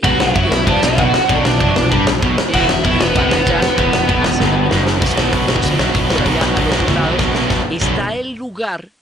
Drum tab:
CC |----------------|----------------|x---------------|----------------|
RD |x---x---x---x---|x---x---x---x---|----x---x---x---|x---x-----------|
HH |----------------|----------------|----------------|----------------|
SD |--o---o---o---o-|--o---o---o---o-|--o---o---o---o-|--o---o-o---o-o-|
BD |o---o---o---o---|o---o---o---o---|o---o---o---o---|o---o-----------|

CC |----------------|----------------|----x-----------|
RD |----------------|----------------|----------------|
HH |o---o---o---o---|o---o-----------|----------------|
SD |--o---o---o---o-|--o---o-o---o-o-|o---------------|
BD |o---o--oo---o--o|o---o--oo---o---|o---o-----------|